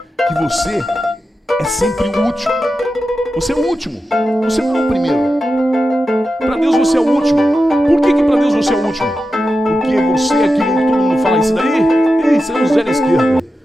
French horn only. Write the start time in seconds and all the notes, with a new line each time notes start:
4.13 A3
4.61 C4
5.10 D4
5.43 C4
6.07 A3
6.41 C4
6.56 E4
7.04 D4
7.21 D4
7.54 E4
7.71 D4
9.35 A3
9.83 C4
10.30 D4
10.63 C4
11.27 A3
11.59 C4
11.74 E4
12.23 D4
12.56 C4
12.70 D4
12.86 C4
12.94 D4
13.00 C4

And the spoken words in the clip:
que você é sempre o último. Você é o último. Você não é o primeiro. Para Deus você é o último. Por que, que para Deus você é o último? Porque você é aquele um que todo mundo fala, isso daí, isso é um zero à esquerda.